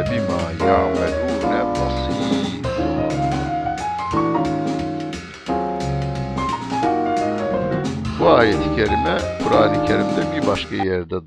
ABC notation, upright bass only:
X:1
M:4/4
L:1/8
Q:"Swing" 1/4=177
K:Bbmix
V:1 name="Upright bass" clef=bass
A,,2 _G,,2 _F,,2 E,,2 | B,,,2 C,,2 _C,,2 B,,,2 | [K:Ebdor] E,, z D,,2 E,,2 F,,2 | B,,2 A,,2 G,,2 F,, z |
E,,2 D,,2 C,,2 B,,,2 | G,,,2 A,,,2 G,,,2 F,,,2 | F,,2 =D,,2 E,,2 F,,2 | A,,2 =G,,2 F,, z E,,2 |]